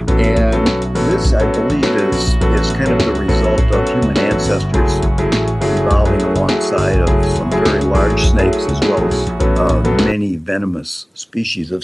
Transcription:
0.08 slap bass A1, french horn section E3 A3 B3 C#4 F#4, grand piano F#3 B3 C#4 A4, kick, closed hi-hat
0.24 closed hi-hat
0.37 slap bass A1, kick, closed hi-hat
0.52 grand piano F#3 B3 C#4 A4, closed hi-hat
0.66 slap bass B1, snare, closed hi-hat
0.82 closed hi-hat
0.95 slap bass A1, grand piano F#3 B3 C#4 A4, open hi-hat
1.11 closed hi-hat
1.25 slap bass A2, kick, closed hi-hat
1.40 grand piano F#3 B3 C#4 A4, closed hi-hat
1.54 closed hi-hat
1.69 slap bass A1, closed hi-hat
1.83 grand piano F#3 B3 C#4 A4, snare, closed hi-hat
1.98 closed hi-hat
2.12 slap bass A#1, open hi-hat
2.27 kick, closed hi-hat
2.41 slap bass A1, grand piano F#3 B3 C#4 A4, kick, closed hi-hat
2.57 closed hi-hat
2.70 slap bass A1, closed hi-hat
2.85 grand piano F#3 B3 C#4 A4, closed hi-hat
2.99 slap bass C#2, snare, closed hi-hat
3.15 closed hi-hat
3.28 slap bass A1, grand piano F#3 B3 C#4 A4, kick, open hi-hat
3.44 closed hi-hat
3.58 slap bass A2, kick, closed hi-hat
3.73 grand piano F#3 B3 C#4 A4, closed hi-hat
3.87 closed hi-hat
4.02 slap bass C#2, closed hi-hat
4.16 grand piano F#3 B3 C#4 A4, snare, closed hi-hat
4.31 slap bass A1, closed hi-hat
4.45 slap bass G#1, open hi-hat
4.60 slap bass G1, closed hi-hat
4.74 slap bass F#1, grand piano F#3 A3 E4 G#4, french horn section F#4 G#4, kick, closed hi-hat
4.90 closed hi-hat
5.03 slap bass F#1, kick, closed hi-hat
5.18 grand piano F#3 A3 E4 G#4, closed hi-hat
5.32 slap bass A1, snare, closed hi-hat
5.48 closed hi-hat
5.61 slap bass F#1, grand piano F#3 A3 E4 G#4, open hi-hat
5.77 closed hi-hat
5.91 slap bass F#2, kick, closed hi-hat
6.05 grand piano F#3 A3 E4 G#4, closed hi-hat
6.20 closed hi-hat
6.35 slap bass F#1, closed hi-hat
6.48 grand piano F#3 A3 E4 G#4, snare, closed hi-hat
6.64 closed hi-hat
6.78 slap bass G1, open hi-hat
6.93 kick, closed hi-hat
7.07 slap bass F#1, grand piano F#3 A3 E4 G#4, kick, closed hi-hat
7.23 closed hi-hat
7.36 slap bass F#1, closed hi-hat
7.51 grand piano F#3 A3 E4 G#4, closed hi-hat
7.65 slap bass C#2, snare, closed hi-hat
7.81 closed hi-hat
7.94 slap bass A1, grand piano F#3 A3 E4 G#4, kick, open hi-hat
8.10 closed hi-hat
8.24 slap bass F#2, kick, closed hi-hat
8.39 grand piano F#3 A3 E4 G#4, closed hi-hat
8.53 closed hi-hat
8.68 slap bass C#2, closed hi-hat
8.82 grand piano F#3 A3 E4 G#4, snare, closed hi-hat
8.97 slap bass A1, closed hi-hat
9.11 slap bass B1, open hi-hat
9.27 slap bass A#1, closed hi-hat
9.39 slap bass A1, grand piano F#3 B3 C#4 A4, french horn section B3, kick, closed hi-hat
9.56 closed hi-hat
9.69 slap bass A1, kick, closed hi-hat
9.84 grand piano F#3 B3 C#4 A4, closed hi-hat
9.98 slap bass B1, snare, closed hi-hat

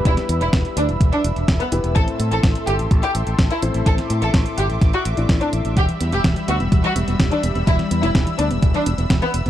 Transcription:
Already playing: analog synth pad G3 E5 B5 E6
0.05 fingered electric bass E1, grand piano E3 B3 E4 G4 B4, violin section E4, kick, closed hi-hat
0.17 snare, closed hi-hat
0.29 fingered electric bass E2, closed hi-hat
0.41 fingered electric bass E1, violin section E4, closed hi-hat
0.53 fingered electric bass E1, kick, snare, closed hi-hat
0.65 closed hi-hat
0.77 fingered electric bass D2, violin section D4, closed hi-hat
0.89 fingered electric bass E1, closed hi-hat
1.01 fingered electric bass E1, kick, closed hi-hat
1.13 violin section D4, closed hi-hat
1.24 fingered electric bass E1, closed hi-hat
1.36 fingered electric bass E1, closed hi-hat
1.48 fingered electric bass E1, kick, snare, closed hi-hat
1.60 violin section B3, closed hi-hat
1.72 fingered electric bass E1, grand piano B3 E4 G4 B4, closed hi-hat
1.84 fingered electric bass E1, closed hi-hat
1.96 fingered electric bass A1, grand piano A2 C4 E4 C5, analog synth pad A4 C6, violin section A4, kick, closed hi-hat
2.08 closed hi-hat
2.20 fingered electric bass A2, closed hi-hat
2.32 fingered electric bass A1, violin section A4, closed hi-hat
2.43 fingered electric bass A1, kick, snare, closed hi-hat
2.55 closed hi-hat
2.67 fingered electric bass G1, violin section G4, closed hi-hat
2.79 fingered electric bass A1, closed hi-hat
2.91 fingered electric bass A1, kick, closed hi-hat
3.03 violin section G4, closed hi-hat
3.15 fingered electric bass A1, closed hi-hat
3.27 fingered electric bass A1, closed hi-hat
3.39 fingered electric bass A1, kick, snare, closed hi-hat
3.51 violin section E4, closed hi-hat
3.62 fingered electric bass A1, grand piano A2 C4 E4 A4 C5, closed hi-hat
3.74 fingered electric bass A1, closed hi-hat
3.86 fingered electric bass A1, grand piano A2 C4 E4 A4 C5, violin section A4, analog synth pad D6, kick, closed hi-hat
3.98 snare, closed hi-hat
4.10 fingered electric bass A2, closed hi-hat
4.22 fingered electric bass A1, violin section A4, closed hi-hat
4.34 fingered electric bass A1, kick, snare, closed hi-hat
4.46 closed hi-hat
4.58 fingered electric bass G1, violin section G4, closed hi-hat
4.70 fingered electric bass A1, closed hi-hat
4.81 fingered electric bass A1, kick, snare, closed hi-hat
4.93 violin section F#4, closed hi-hat
5.05 fingered electric bass A1, closed hi-hat
5.17 fingered electric bass A1, grand piano A2 C4 E4 A4 D5, closed hi-hat
5.29 fingered electric bass A1, kick, snare, closed hi-hat
5.41 violin section D4, closed hi-hat
5.53 fingered electric bass A1, closed hi-hat
5.65 fingered electric bass A1, closed hi-hat
5.76 fingered electric bass E1, synth arpeggio sound E3, analog synth pad G3 B5 E6, violin section G4, kick, closed hi-hat
5.89 synth arpeggio sound E3, closed hi-hat
6.01 fingered electric bass E2, synth arpeggio sound B3, closed hi-hat
6.12 fingered electric bass E1, synth arpeggio sound B3, violin section G4, closed hi-hat
6.24 fingered electric bass E1, synth arpeggio sound E3, kick, snare, closed hi-hat
6.36 synth arpeggio sound E3, closed hi-hat
6.48 fingered electric bass D2, synth arpeggio sound B3, violin section F#4, closed hi-hat
6.60 fingered electric bass E1, synth arpeggio sound B3, closed hi-hat
6.72 fingered electric bass E1, synth arpeggio sound E3, kick, closed hi-hat
6.84 synth arpeggio sound E3, violin section F#4, closed hi-hat
6.96 fingered electric bass E1, synth arpeggio sound B3, closed hi-hat
7.08 fingered electric bass E1, synth arpeggio sound B3, closed hi-hat
7.20 fingered electric bass E1, synth arpeggio sound E3, kick, snare, closed hi-hat
7.31 synth arpeggio sound E3, violin section D4, closed hi-hat
7.43 fingered electric bass E1, synth arpeggio sound B3, closed hi-hat
7.55 fingered electric bass E1, synth arpeggio sound B3, closed hi-hat
7.67 fingered electric bass E1, synth arpeggio sound E3, violin section E4, kick, closed hi-hat
7.79 synth arpeggio sound E3, snare, closed hi-hat
7.91 fingered electric bass E2, synth arpeggio sound B3, closed hi-hat
8.03 fingered electric bass E1, synth arpeggio sound B3, violin section E4, closed hi-hat
8.15 fingered electric bass E1, synth arpeggio sound E3, kick, snare, closed hi-hat
8.27 synth arpeggio sound E3, closed hi-hat
8.39 fingered electric bass D2, synth arpeggio sound B3, violin section D4, closed hi-hat
8.51 fingered electric bass E1, synth arpeggio sound B3, closed hi-hat
8.62 fingered electric bass E1, synth arpeggio sound E3, kick, closed hi-hat
8.74 synth arpeggio sound E3, violin section D4, closed hi-hat
8.86 fingered electric bass E1, synth arpeggio sound B3, closed hi-hat
8.98 fingered electric bass E1, synth arpeggio sound B3, closed hi-hat
9.10 fingered electric bass E1, synth arpeggio sound E3, kick, snare, closed hi-hat
9.22 synth arpeggio sound E3, violin section B3, closed hi-hat
9.34 fingered electric bass E1, synth arpeggio sound B3, closed hi-hat
9.46 fingered electric bass E1, synth arpeggio sound B3, closed hi-hat

